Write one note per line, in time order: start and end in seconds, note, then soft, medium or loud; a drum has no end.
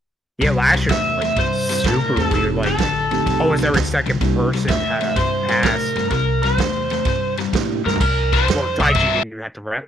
0.41 0.82 C2 medium
0.41 0.71 C3 medium
0.41 0.71 G3 medium
0.41 kick medium
0.41 snare soft
0.41 ride medium
0.74 0.88 C3 medium
0.74 0.88 G3 medium
0.74 snare soft
0.74 ride soft
0.89 1.29 E2 medium
0.89 1.18 C3 medium
0.89 1.18 A3 medium
0.89 1.39 E5 medium
0.89 kick medium
0.89 snare medium
0.89 ride medium
1.21 1.35 C3 medium
1.21 1.35 A3 medium
1.21 snare soft
1.21 ride medium
1.36 1.77 G2 medium
1.36 1.66 C3 medium
1.36 1.66 G3 medium
1.36 1.86 C5 medium
1.36 kick medium
1.36 snare soft
1.36 ride medium
1.69 1.83 C3 medium
1.69 1.83 G3 medium
1.69 snare soft
1.69 ride medium
1.84 2.11 A2 medium
1.84 2.13 C3 medium
1.84 2.14 A3 medium
1.84 2.23 A#4 medium
1.84 kick medium
1.84 snare medium
1.84 ride medium
2.16 2.29 E2 medium
2.16 2.30 C3 medium
2.16 2.76 A3 medium
2.16 2.30 A3 medium
2.16 2.76 C4 medium
2.16 2.76 D#4 medium
2.16 2.76 G4 medium
2.16 snare soft
2.16 ride soft
2.23 2.34 A4 medium
2.31 2.71 F1 medium
2.31 2.60 F2 medium
2.31 2.61 C3 medium
2.31 2.43 A4 medium
2.31 kick medium
2.31 snare soft
2.31 ride medium
2.63 2.78 F2 medium
2.63 2.78 C3 medium
2.63 3.56 A4 medium
2.63 snare soft
2.63 ride soft
2.78 3.19 A1 medium
2.78 3.08 F2 medium
2.78 3.08 D3 medium
2.78 kick medium
2.78 snare medium
2.78 ride medium
3.11 3.25 F2 medium
3.11 3.25 D3 medium
3.11 3.71 A3 medium
3.11 3.71 C4 medium
3.11 3.71 D#4 medium
3.11 3.72 G4 medium
3.11 snare soft
3.11 ride soft
3.26 3.66 C2 medium
3.26 3.55 F2 medium
3.26 3.56 C3 medium
3.26 kick medium
3.26 snare soft
3.26 ride medium
3.58 3.72 F2 medium
3.58 3.72 C3 medium
3.58 snare soft
3.58 ride medium
3.74 4.01 D2 medium
3.74 4.03 F2 medium
3.74 4.03 D3 medium
3.74 kick medium
3.74 snare medium
3.74 ride medium
4.06 4.19 C2 medium
4.06 4.20 F2 medium
4.06 4.20 D3 medium
4.06 snare soft
4.06 ride soft
4.21 4.61 C2 medium
4.21 4.50 C3 medium
4.21 4.50 G3 medium
4.21 4.50 A#3 medium
4.21 4.50 D4 soft
4.21 4.50 E4 soft
4.21 4.51 G4 medium
4.21 kick medium
4.21 snare soft
4.21 ride medium
4.53 4.67 C3 medium
4.53 4.67 G3 medium
4.53 snare soft
4.53 ride soft
4.68 5.08 E2 medium
4.68 4.98 C3 medium
4.68 4.98 A3 medium
4.68 5.18 E5 medium
4.68 kick medium
4.68 snare medium
4.68 ride medium
5.01 5.15 C3 medium
5.01 5.15 A3 medium
5.01 snare soft
5.01 ride soft
5.16 5.56 G2 medium
5.16 5.45 C3 medium
5.16 5.46 G3 medium
5.16 5.65 C5 medium
5.16 kick medium
5.16 snare soft
5.16 ride medium
5.48 5.62 C3 medium
5.48 5.62 G3 medium
5.48 snare soft
5.48 ride medium
5.63 5.91 A2 medium
5.63 5.93 C3 medium
5.63 5.93 A3 medium
5.63 6.10 A#4 medium
5.63 kick medium
5.63 snare medium
5.63 ride medium
5.96 6.08 G2 medium
5.96 6.10 C3 medium
5.96 6.10 A3 medium
5.96 snare soft
5.96 ride soft
6.10 6.51 C2 medium
6.10 6.40 C3 medium
6.10 6.40 G3 medium
6.10 6.44 A#4 medium
6.10 kick medium
6.10 snare soft
6.10 ride medium
6.42 6.57 C3 medium
6.42 6.58 G3 medium
6.42 7.34 C5 medium
6.42 snare soft
6.42 ride medium
6.58 6.98 E2 medium
6.58 6.88 C3 medium
6.58 6.88 A3 medium
6.58 kick medium
6.58 snare loud
6.58 ride medium
6.90 7.05 C3 medium
6.90 7.05 A3 medium
6.90 snare soft
6.90 ride soft
7.05 7.45 G2 medium
7.05 7.35 C3 medium
7.05 7.35 G3 medium
7.05 kick medium
7.05 snare soft
7.05 ride medium
7.37 7.52 C3 medium
7.37 7.52 G3 medium
7.37 snare soft
7.37 ride soft
7.53 7.80 A2 medium
7.53 7.82 C3 medium
7.53 7.82 A3 medium
7.53 7.82 A#3 medium
7.53 7.82 D4 soft
7.53 7.83 E4 soft
7.53 7.83 G4 medium
7.53 kick medium
7.53 snare medium
7.53 ride medium
7.85 7.98 G2 medium
7.85 7.99 C3 medium
7.85 7.99 A3 medium
7.85 8.00 A#4 medium
7.85 snare soft
7.96 floor tom medium
8.00 8.45 C2 medium
8.00 8.34 A#4 medium
8.00 muted overdriven electric guitar stroke soft
8.00 kick loud
8.00 crash medium
8.32 8.46 C3 medium
8.32 8.47 E3 medium
8.32 8.47 A#3 medium
8.32 8.47 D4 medium
8.32 8.82 C5 medium
8.32 kick medium
8.32 snare soft
8.32 ride medium
8.48 8.78 F2 medium
8.48 muted overdriven electric guitar stroke soft
8.48 snare loud
8.48 ride medium
8.80 8.94 C2 medium
8.80 9.23 E5 medium
8.80 muted overdriven electric guitar stroke soft
8.80 kick medium
8.80 snare soft
8.80 ride medium
8.95 9.23 G2 medium
8.95 9.23 C3 medium
8.95 9.23 E3 medium
8.95 9.23 A#3 medium
8.95 9.23 D4 medium
8.95 kick loud
8.95 ride medium